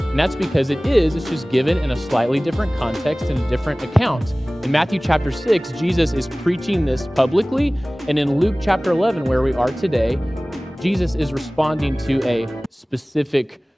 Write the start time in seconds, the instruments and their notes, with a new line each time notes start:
Already playing: grand piano F#1 F#2, tonewheel organ F#2 D3 F#3 A3 C4 F#4, saxophone section C4 D4 A4
0.00 tambourine
0.26 grand piano A3 D4 F#4 A4, closed hi-hat, tambourine
0.42 snare, clap, closed hi-hat, tambourine
0.68 grand piano A3 D4 F#4 C5, saxophone section A#3 D4 G4, snare, closed hi-hat, tambourine
0.83 grand piano G1 G2, tonewheel organ D3 F3 G3 A#3 F4, kick, closed hi-hat, tambourine
1.10 grand piano G3 D4 F4 A#4, closed hi-hat, tambourine
1.26 saxophone section D4 F4 A#4, snare, clap, closed hi-hat, tambourine
1.52 grand piano G3 D4 F4 A#4, closed hi-hat, tambourine
1.68 saxophone section D4 F4 A#4, kick, closed hi-hat, tambourine
1.94 grand piano G3 D4 F4 A#4, closed hi-hat, tambourine
2.10 saxophone section F4 C5, snare, clap, closed hi-hat, tambourine
2.36 grand piano G3 D4 F4 C5, snare, closed hi-hat, tambourine
2.52 grand piano F1 F2, tonewheel organ D#3 A3 C4, saxophone section D#4 A4 C5, kick, closed hi-hat, tambourine
2.77 grand piano A3 D#4 F4 C5, closed hi-hat, tambourine
2.88 snare
2.95 snare, clap, closed hi-hat, tambourine
3.21 grand piano A3 D#4 F4 C5, kick, closed hi-hat, tambourine
3.36 saxophone section C4 D#4 A4, kick, closed hi-hat, tambourine
3.63 grand piano A3 D#4 F4 C5, closed hi-hat, tambourine
3.80 saxophone section C4 D#4 A4, snare, clap, closed hi-hat, tambourine
3.92 high tom
4.05 grand piano A3 D#4 F4 D5, closed hi-hat, mid tom, tambourine
4.14 floor tom
4.20 grand piano A#1 A#2, tonewheel organ A#2 D3 A3, kick, closed hi-hat, crash
4.46 grand piano A#3 F4 A4 D5, closed hi-hat
4.63 snare, closed hi-hat
4.88 grand piano A#3 F4 A4 D5, tonewheel organ A4, closed hi-hat
5.04 tonewheel organ A#2 D3 A3 F4 A4 C5, kick, closed hi-hat
5.29 grand piano A#3 F4 A4 C5, tonewheel organ D4 F4 A#4, closed hi-hat
5.48 snare, closed hi-hat
5.72 grand piano A#3 F4 A4 F5, snare, closed hi-hat
5.87 grand piano A#1 A#2, tonewheel organ A#2 F3 A#3 D4 F4 A4, kick, closed hi-hat
6.14 grand piano A#3 F4 G4 D5, tonewheel organ D4 G4, closed hi-hat
6.31 snare, closed hi-hat
6.57 grand piano A#3 F4 G4 C5, closed hi-hat
6.72 grand piano G1 G2, tonewheel organ G2 F3 B3, kick, closed hi-hat
6.99 grand piano B3 F4 G4 D5, closed hi-hat
7.16 snare, closed hi-hat
7.42 grand piano B3 F4 G4 A4, snare, closed hi-hat
7.58 grand piano C2 C3, kick, closed hi-hat
7.83 grand piano C4 G4 A#4 D#5, closed hi-hat
7.99 snare, closed hi-hat
8.25 tonewheel organ C3 D#3 A#3 A4, grand piano C4 G4 A#4 C5, closed hi-hat
8.41 tonewheel organ D#4 G4 C5, kick, closed hi-hat
8.68 grand piano C4 G4 A#4 D#5, tonewheel organ D#4 G4 A#4, closed hi-hat
8.84 snare, closed hi-hat
9.09 grand piano C4 G4 A#4 D#5, snare, closed hi-hat
9.24 grand piano F1 F2, tonewheel organ F2 D#3 A#3 C4 D#4 A4, kick, closed hi-hat
9.42 tonewheel organ A4
9.51 tonewheel organ A#3 D#4 G4, grand piano C4 F4 A#4 D#5, closed hi-hat
9.60 snare
9.67 snare, closed hi-hat
9.94 grand piano C4 F4 A#4 C5, kick, closed hi-hat
10.07 grand piano F1 F2, tonewheel organ F2 D#3 A3, kick, closed hi-hat
10.36 grand piano C4 F4 A4 D#5, closed hi-hat
10.52 snare, closed hi-hat
10.78 grand piano C4 F4 A4 C5, snare, closed hi-hat
10.94 grand piano A#1 A#2, tonewheel organ A#2 D3 A3, kick, closed hi-hat
11.21 grand piano A#3 F4 A4 D5, closed hi-hat
11.37 snare, closed hi-hat
11.62 grand piano A#3 F4 A4 D5, tonewheel organ A4, closed hi-hat
11.79 grand piano A1 A2, tonewheel organ A2 G3 C#4 E4 G4 C#5, kick, closed hi-hat
12.05 grand piano A3 E4 G4 C#5, tonewheel organ E4 G4 B4, closed hi-hat
12.22 snare, closed hi-hat
12.48 grand piano A3 E4 G4 C#5, snare, closed hi-hat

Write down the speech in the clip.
And that's because it is, it's just given in a slightly different context and a different account. In Matthew chapter 6, Jesus is preaching this publicly. And in Luke chapter 11, where we are today, Jesus is responding to a specific